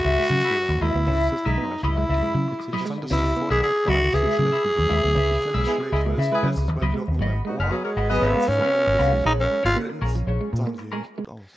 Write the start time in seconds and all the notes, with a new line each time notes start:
Already playing: F#4
0.05 C#2 E4 B4 E5, muted clean electric guitar stroke
0.19 G#3
0.30 C#3 F#3, muted clean electric guitar stroke
0.44 E4 B4 E5
0.56 muted clean electric guitar stroke
0.69 D#2, muted clean electric guitar stroke
0.81 D#2 G#3 E4 B4 E5
0.94 D2 B3, muted clean electric guitar stroke
1.06 C#2 C#4 E4 B4 E5
1.33 muted clean electric guitar stroke
1.45 B1 G#3 D#4 E4 B4 E5
1.58 B3
1.71 muted clean electric guitar stroke
1.83 C#2 E4 B4 D#5
1.97 G#3, muted clean electric guitar stroke
2.09 C#2 E4 B4 E5, muted clean electric guitar stroke
2.22 G#3
2.34 C#3 F#3, muted clean electric guitar stroke
2.48 muted clean electric guitar stroke
2.59 muted clean electric guitar stroke
2.73 F#3 E4 B4 D#5
2.84 G#3, muted clean electric guitar stroke
2.98 muted clean electric guitar stroke
3.10 C#2 C#4 E4 B4 D#5
3.25 muted clean electric guitar stroke
3.37 B3
3.50 B1 E4 G#4 B4 E5
3.63 G#4
3.76 muted clean electric guitar stroke
3.87 C#2 F#3 E4 F#4 B4 D#5
4.01 muted clean electric guitar stroke
4.13 C#2 E4 G#4 B4 E5, muted clean electric guitar stroke
4.26 G#3
4.38 C#3 F#3, muted clean electric guitar stroke
4.52 E4 B4 E5
4.64 muted clean electric guitar stroke
4.78 D#2, muted clean electric guitar stroke
4.89 D#2 G#3 E4 B4 E5
5.03 D2 B3, muted clean electric guitar stroke
5.15 C#2 C#4 E4 B4 E5
5.41 muted clean electric guitar stroke
5.54 B1 G#3 E4 B4 E5
5.67 G#3 B3 E4 G#4
5.80 muted clean electric guitar stroke
5.92 C#2 G#3 E4 G#4 B4 D#5
6.06 G#3, muted clean electric guitar stroke
6.18 C#3 E4 B4 E5, muted clean electric guitar stroke
6.32 G#3 E4 G#4 B4
6.43 C#3 F#3, muted clean electric guitar stroke
6.56 C#2, muted clean electric guitar stroke
6.68 D#2, muted clean electric guitar stroke
6.82 C#2 F#3 E4 B4 D#5
6.94 G#3, muted clean electric guitar stroke
7.08 D#2, muted clean electric guitar stroke
7.19 G#1 F#3 F#4 B4 D#5
7.45 G#3 B3 D#4 F#4, muted clean electric guitar stroke
7.58 F#1 B3 D#4 F#4 G#4 B4 F5, muted clean electric guitar stroke
7.70 F#3 B3 F#4 G#4 B4
7.84 G#3 F#4 A#4 C#5, muted clean electric guitar stroke
7.96 G#1 F#4 B4 D#5
8.09 F#3 B3 G#4 B4 D#5, muted clean electric guitar stroke
8.22 G#1 F#4 B4 F5
8.36 G#3
8.48 G#2 C#4, muted clean electric guitar stroke
8.61 B3 F#4 B4 F5
8.73 muted clean electric guitar stroke
8.87 G#1, muted clean electric guitar stroke
8.98 C2 B3 F#4 B4 F5
9.12 B1 G#3, muted clean electric guitar stroke
9.25 A#1 F3 C#4 D#4 G#4 C#5
9.40 C#4
9.50 G#3, muted clean electric guitar stroke
9.63 G#1 C#4 F4 G#4 C#5, muted clean electric guitar stroke
9.76 A#3
9.89 muted clean electric guitar stroke
10.01 A#1 C#4 G#4 A#4
10.15 F3, muted clean electric guitar stroke
10.27 A#1 C#4 G#4 C#5
10.41 G#3
10.53 A#2, muted clean electric guitar stroke
10.66 A#3, muted clean electric guitar stroke
10.78 muted clean electric guitar stroke
10.92 G#3 C#4 G#4 A#4
11.04 muted clean electric guitar stroke
11.18 G#3, muted clean electric guitar stroke